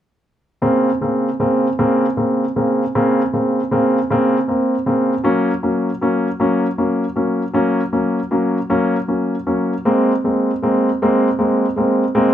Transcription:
0.62 C#3 A#3 C4
1.01 C#3 A#3 C4
1.40 C#3 A#3 C4
1.79 C#3 A#3 C4
2.17 C#3 A#3 C4
2.56 C#3 A#3 C4
2.95 C#3 A#3 C4
3.33 C#3 A#3 C4
3.71 C#3 A#3 C4
4.10 C#3 A#3 C4
4.48 A#3 C4
4.86 C#3 A#3 C4
5.24 F#3 A#3 C#4
5.63 F#3 A#3 C#4
6.01 F#3 A#3 C#4
6.40 F#3 A#3 C#4
6.78 F#3 A#3 C#4
7.16 F#3 A#3 C#4
7.53 F#3 A#3 C#4
7.92 F#3 A#3 C#4
8.31 F#3 A#3 C#4
8.70 F#3 A#3 C#4
9.08 F#3 A#3 C#4
9.46 F#3 A#3 C#4
9.85 G#3 A#3 C4
10.24 G#3 A#3 C4
10.62 G#3 A#3 C4
11.02 G#3 A#3 C4
11.39 G#3 A#3 C4
11.76 G#3 A#3 C4
12.15 G#3 A#3 C4

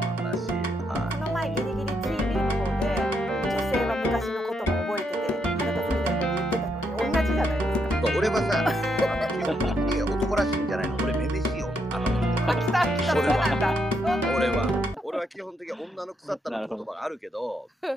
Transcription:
Already playing: A#2 F3 F4 F5
0.02 high bongo, high timbale, claves
0.18 F3 F4 F5, high conga, high timbale
0.33 A3 A4 A#4, high bongo, high conga
0.48 F2 F3 F4 F5, high bongo, high conga, high timbale
0.64 high bongo, high conga, high timbale, claves
0.79 A3 A4 A#4, high bongo, high conga
0.95 A1 F3 F4 F5, high bongo, low bongo, high conga, high timbale
1.11 high bongo, high timbale, claves
1.26 E3 E4 E5, high bongo, high conga
1.42 high conga, high timbale
1.57 G3 G4 A4, high bongo, high conga, high timbale, claves
1.72 G#1, high bongo, high conga
1.88 F#3 F#4 F#5, high bongo, high conga, high timbale
2.03 G#1 G#3 C4 C5 D#5, high bongo, high conga, high timbale
2.19 G1 A#3, high bongo, low bongo, high conga, high timbale, low timbale, claves
2.35 G3 C4 G4 G5, high bongo, high conga
2.50 A#3, high bongo, high timbale, claves
2.66 G3 G4 G5, high conga, high timbale
2.82 A#3 D4 A#4 D5, high bongo, high conga
2.96 D2 G3 C4 G4 G5, high conga, high timbale
3.12 A#3, high bongo, high conga, high timbale, claves
3.28 A#3 C4 A#4 D5, high bongo, high conga
3.43 C2 G3 D4 G4 G5, high bongo, low bongo, high conga, high timbale, low timbale
3.58 high bongo, high timbale, claves
3.74 C2 D#4 G4 A#4 C5, low bongo, high conga, high timbale, claves
3.90 C4
4.05 C2 A#3 G4 A#4 C5, low bongo, high conga, high timbale, claves
4.21 A3
4.51 A#3
4.66 F2 D#4 F4 A4, low bongo, high conga, high timbale, claves
4.97 D4, high bongo, high conga, high timbale, claves
5.13 A#3 A4 A#4, high conga, high timbale
5.29 high bongo, high conga
5.44 F2 F3 F4 F5, high bongo, high conga, high timbale
5.59 D4, high bongo, high conga, low conga, high timbale, claves
5.74 A#3 A4 A#4, high bongo, high conga, low conga
5.90 D2 D4, high bongo, low bongo, high conga, high timbale, low timbale
6.06 F3 F4 F5, high bongo, high conga, high timbale, claves
6.21 F3 C4 F4 F5, high bongo, high conga
6.37 high conga, high timbale
6.52 F3 F4 F5, high bongo, high conga, high timbale, claves
6.67 C#2, high bongo, high conga
6.83 G#3 G#4 B4, high bongo, high conga, high timbale
6.98 G#3 A#3 G#4 B4, high bongo, high conga, high timbale
7.13 C2 D#4, high bongo, low bongo, high conga, high timbale, low timbale, claves
7.29 D#3 D#4 D#5, high bongo, high conga
7.44 D4, high bongo, high conga, high timbale, claves
7.60 G3 G4 A#4, high conga, high timbale
7.75 high bongo, high conga
7.90 D#2 D#3 D#4 F4 D#5, high bongo, high conga, high timbale
8.06 D#4, high bongo, high conga, low conga, high timbale, claves
8.21 G3 F4 G4 A#4, high bongo, high conga
8.36 A1, high bongo, low bongo, high conga, high timbale, low timbale
8.52 E3 D#4 E4 E5, high bongo, high conga, high timbale, claves
8.67 E3 E4 G4 E5, high bongo
8.83 C4, high conga, high timbale
8.98 E3 E4 E5, high bongo, high conga, high timbale, claves
9.13 D2, high bongo, high conga
9.30 F#3 F#4 A4, high bongo, high conga, high timbale
9.45 F#3 F#4 A4, high bongo, high conga, high timbale
9.60 G1, high bongo, low bongo, high conga, high timbale, low timbale, claves
9.76 D3 D4 D5, high bongo, high conga
9.91 high bongo, high conga, high timbale, claves
10.07 G3 F#4 G4, high conga, high timbale
10.22 high bongo, high conga
10.37 D2 D3 D4 D5, high conga, high timbale
10.53 high bongo, high conga, low conga, high timbale, claves
10.68 G3 F#4 G4, high bongo, high conga
10.83 C2, high bongo, low bongo, high conga, high timbale
10.99 D#3 D#4 D#5, high bongo, high conga, high timbale, claves
11.14 D#3 D#4 D#5, high bongo, high conga
11.30 high conga, high timbale
11.45 D#3 D#4 D#5, high bongo, high conga, high timbale, claves
11.60 B1, high bongo, high conga
11.75 F#3 F#4 A4, high bongo, high conga, high timbale
11.91 F#3 B3 F#4 A4, high bongo, high conga, high timbale
12.06 A#1, high bongo, low bongo, high conga, high timbale, low timbale, claves
12.22 F3 F4 F5, high bongo, high conga
12.37 D#4, high bongo, high conga, high timbale, claves
12.53 A#3 A4 A#4, high conga, high timbale
12.68 high bongo, high conga
12.83 F2 F3 D4 F4 F5, high bongo, high conga, high timbale
12.99 high bongo, high conga, low conga, high timbale, claves
13.14 A#3 C4 A4 A#4, high bongo, high conga, low conga
13.29 A1, high bongo, low bongo, high conga, high timbale, low timbale
13.45 G3 G4 G5, high bongo, high conga, high timbale, claves
13.60 G3 D#4 G4 G5, high bongo
13.76 high conga, high timbale
13.91 G3 G4 G5, high bongo, high conga, high timbale, claves
14.06 D2 D#4, high bongo, high conga
14.22 A#3 F4 A#4 C5, high bongo, high conga, high timbale
14.38 A#3 A#4 C5, high bongo, high conga
14.52 G1, high bongo, low bongo, low timbale, claves
14.64 low timbale
14.68 G3 G4 G5, high bongo, low conga
14.74 low timbale
14.84 high conga, high timbale, claves

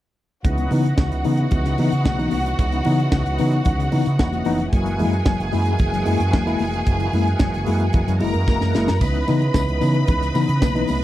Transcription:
0.44 C#2 C#3 E3 B3 D#4 F#4 F#5, kick, closed hi-hat, muted conga
0.58 B3 D#4, closed hi-hat
0.71 C#3 E3 B3 D#4, open hi-hat, muted conga
0.85 closed hi-hat
0.98 C#2 C#3, kick, snare, high conga
1.12 C#2, closed hi-hat
1.24 C#3 E3 B3 D#4, open hi-hat
1.37 B3 D#4, closed hi-hat
1.51 C#2 B3 D#4, kick, closed hi-hat, muted conga, low conga
1.65 C#3, snare, closed hi-hat
1.78 C#3 E3 B3 D#4, open hi-hat, muted conga
1.92 C#3, closed hi-hat
2.05 B1 C#3, kick, snare, high conga
2.18 E3 B3 D#4, closed hi-hat, high conga
2.31 C2 B3 D#4, open hi-hat, high conga
2.46 closed hi-hat
2.59 C#2 C#3, kick, closed hi-hat, muted conga
2.72 B3 D#4, closed hi-hat
2.85 C#3 E3 B3 D#4, open hi-hat, muted conga
3.00 closed hi-hat
3.12 C#2 C#3, kick, snare, high conga
3.26 C#2, closed hi-hat
3.38 C#3 E3 B3 D#4, open hi-hat
3.52 B3 D#4, closed hi-hat
3.65 C#2 B3 D#4, kick, closed hi-hat, low conga
3.79 C#3, closed hi-hat
3.92 C#3 E3 B3 D#4, open hi-hat, muted conga
4.06 C#3, closed hi-hat
4.19 E1, kick, snare, high conga
4.33 closed hi-hat, high conga
4.45 F1 E3 B3 D#4, open hi-hat, high conga
4.60 closed hi-hat
4.73 F#1 F#3 G#3 A#3 F#4 G#4 G#5, kick, closed hi-hat, muted conga
4.86 A#3 E4, closed hi-hat
4.99 F#2 G#3 A#3 E4, open hi-hat, muted conga
5.13 closed hi-hat
5.26 F#1 F#3, kick, snare, high conga
5.40 F#1, closed hi-hat
5.52 F#2 G#3 A#3 E4, open hi-hat
5.65 A#3 E4, closed hi-hat
5.79 F#1 A#3 E4, kick, closed hi-hat, muted conga, low conga
5.93 F#3, snare, closed hi-hat
6.06 F#2 G#3 A#3 E4, open hi-hat, muted conga
6.20 F#2, closed hi-hat
6.33 E1 F#3, kick, snare, high conga
6.46 G#3 A#3 E4, closed hi-hat, high conga
6.59 F1 A#3 E4, open hi-hat, high conga
6.74 closed hi-hat
6.86 F#1 F#3, kick, closed hi-hat, muted conga
7.00 A#3 E4, closed hi-hat
7.13 F#2 G#3 A#3 E4, open hi-hat, muted conga
7.28 closed hi-hat
7.40 F#1 F#3, kick, snare, high conga
7.54 F#1, closed hi-hat
7.66 F#2 G#3 A#3 E4, open hi-hat
7.80 A#3 E4, closed hi-hat
7.93 F#1 A#3 E4, kick, closed hi-hat, muted conga, low conga
8.07 F#2 F#3, snare, closed hi-hat
8.20 F#1 G#3 A#3 E4 A#4 A#5, open hi-hat, muted conga
8.34 F#2, closed hi-hat
8.48 F#1 A#3 E4, kick, snare, high conga
8.61 F#2 F#3, snare, high conga
8.74 F#1 G#3 A#3 E4, snare, high conga
8.88 F#2, snare
9.01 C#2 C#3 B3 D#4 B4 B5, kick, crash, tambourine, muted conga
9.14 B3 D#4, closed hi-hat
9.28 C#3 E3 B3 D#4, open hi-hat, tambourine, muted conga
9.42 closed hi-hat
9.54 C#2 C#3, kick, snare, tambourine, high conga
9.68 C#2, closed hi-hat
9.81 C#3 E3 B3 D#4, open hi-hat, tambourine
9.94 B3 D#4, closed hi-hat
10.07 C#2 B3 D#4, kick, closed hi-hat, tambourine, low conga
10.21 C#3, snare, closed hi-hat
10.35 C#3 E3 B3 D#4, open hi-hat, tambourine, muted conga
10.49 C#3, closed hi-hat
10.62 B1 C#3, kick, snare, tambourine, high conga
10.75 E3 B3 D#4, closed hi-hat, high conga
10.87 C2 B3 D#4, open hi-hat, tambourine, high conga

